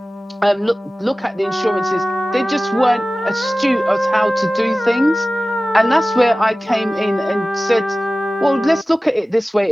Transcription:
Already playing: G3
1.40 F#4
2.32 F#4
2.44 G4
2.80 A4
3.17 A#4
3.44 C5
4.80 A#4
5.48 A#4
5.60 A4
6.66 A4
6.75 G4

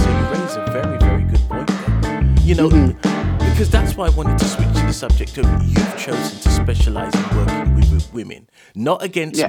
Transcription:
Already playing: B3 D4 G4
0.00 F1 D#3 A3
0.14 C4
0.33 snare
0.49 D#4
0.67 mid tom
0.83 floor tom
1.01 F1 D#3 A3 D4 G4, kick, closed hi-hat
1.16 muted clean electric guitar stroke
1.34 muted clean electric guitar stroke, kick, closed hi-hat
1.50 D#3 A3 D4 A4, muted fingered electric bass stroke
1.68 snare, clap, closed hi-hat
1.85 A1, muted clean electric guitar stroke
2.02 D#3 A3 D4 A4, closed hi-hat
2.21 C2, muted clean electric guitar stroke
2.37 D#2, muted clean electric guitar stroke, kick, closed hi-hat
2.54 closed hi-hat
2.71 F2 D#3 A3 D4 G4, kick, closed hi-hat
2.88 muted clean electric guitar stroke
3.05 D#3 A3 D4 G4, snare, clap, closed hi-hat
3.23 F1
3.39 D#1 D#3 A3 D4 A4, open hi-hat
3.56 E1, muted clean electric guitar stroke
3.73 F1 D#3 A3 D4 G4, kick, closed hi-hat
3.91 muted clean electric guitar stroke
4.07 muted clean electric guitar stroke, kick, closed hi-hat
4.24 A1 D#3 A3 D4 G4
4.41 snare, clap, closed hi-hat
4.58 A1, muted clean electric guitar stroke, closed hi-hat
4.75 D#3 A3 D4 A4, closed hi-hat
4.92 muted clean electric guitar stroke
5.09 muted clean electric guitar stroke, kick, closed hi-hat
5.27 closed hi-hat
5.43 F1 D#3 A3 D4 G4, kick, closed hi-hat
5.60 muted clean electric guitar stroke
5.77 snare, clap, closed hi-hat
5.94 muted clean electric guitar stroke
6.10 D#3 A3 D4 G4, open hi-hat
6.29 muted clean electric guitar stroke
6.46 F1 D#3 A3 D4 G4, kick, closed hi-hat
6.63 muted clean electric guitar stroke
6.80 muted clean electric guitar stroke, kick, closed hi-hat
6.96 D#3 A3 D4 A4, muted fingered electric bass stroke
7.14 snare, clap, closed hi-hat
7.31 A1, muted clean electric guitar stroke, closed hi-hat
7.47 D#3 A3 D4 A4, closed hi-hat
7.63 C2, muted clean electric guitar stroke
7.81 D#2, muted clean electric guitar stroke, kick, closed hi-hat
7.99 closed hi-hat

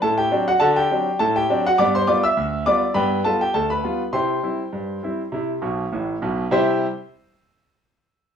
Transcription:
0.02 A2 A4 A5
0.18 G4 G5
0.31 F#3 C4 D4
0.48 F#4 F#5
0.60 D3 F#4 A4 A5
0.76 G4 G5
0.91 F#3 C4 D4
1.19 A2 A4 A5
1.36 G4 G5
1.49 F#3 C4 D4
1.66 F#4 F#5
1.78 G2 B3 D5 D6
1.95 C5 C6
2.07 G3 B3 F4 D5 D6
2.23 E5 E6
2.37 D2
2.66 G3 B3 F4 D5 D6
2.94 G2 B3 B4 G5 B5
3.25 G3 B3 F4 A4 A5
3.41 G4 G5
3.54 D2 A4 A5
3.70 B4 B5
3.84 G3 B3 F4
4.13 C3 E4 C5 G5 C6
4.43 G3 C4 E4
4.73 G2
5.03 G3 C4 E4
5.32 C3 E4
5.62 B1 B2
5.92 A1 A2
6.22 B1 B2
6.51 C3 G3 E4 G4 C5 E5

